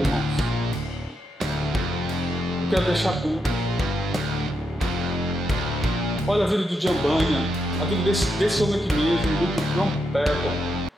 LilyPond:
<<
  \new Staff \with { instrumentName = "Distorted electric guitar" } { \clef bass \time 4/4 \key d \minor \tempo 4 = 88 d,8 bes,8 d,8 r8 d,8 f,4. | a,8 d,8 bes,8 g,8 d,8 d,8 f,4 | d,8 bes,8 d,8 r8 d,8 f,4. | a,8 d,8 bes,8 g,8 d,8 d,8 f,4 | }
  \new Staff \with { instrumentName = "Distorted electric guitar" } { \clef bass \time 4/4 \key d \minor r1 | r1 | d,8 bes,8 d,8 r8 d,8 f,4. | a,8 d,8 bes,8 g,8 d,8 d,8 f,4 | }
  \new Staff \with { instrumentName = "Overdriven electric guitar" } { \clef bass \time 4/4 \key d \minor d,8 bes,8 d,8 r8 d,8 f,4. | a,8 d,8 bes,8 g,8 d,8 d,8 f,4 | d,8 bes,8 d,8 r8 d,8 f,4. | a,8 d,8 bes,8 g,8 d,8 d,8 f,4 | }
  \new Staff \with { instrumentName = "Picked electric bass" } { \clef bass \time 4/4 \key d \minor d,,8 bes,,8 d,,8 r8 d,,8 f,,4. | a,,8 d,,8 bes,,8 g,,8 d,,8 d,,8 f,,4 | d,,8 bes,,8 d,,8 r8 d,,8 f,,4. | a,,8 d,,8 bes,,8 g,,8 d,,8 d,,8 f,,4 | }
  \new DrumStaff \with { instrumentName = "Drums" } \drummode { \time 4/4 <cymc bd>8 bd8 cymc4 <cymc sn>8 bd8 cymc4 | <cymc bd>4 <cymc bd>8 bd8 <cymc sn>4 <cymc bd>4 | <cymc bd>8 bd8 cymc4 <cymc sn>8 bd8 cymc16 sn8. | <cymc bd>4 <cymc bd>8 bd8 <cymc sn>4 <cymc bd>4 | }
>>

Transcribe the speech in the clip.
irmãos. Eu quero deixar tudo. Olha a vida do John Bunyan, a vida desse, desse homem aqui mesmo, do, do John Patton.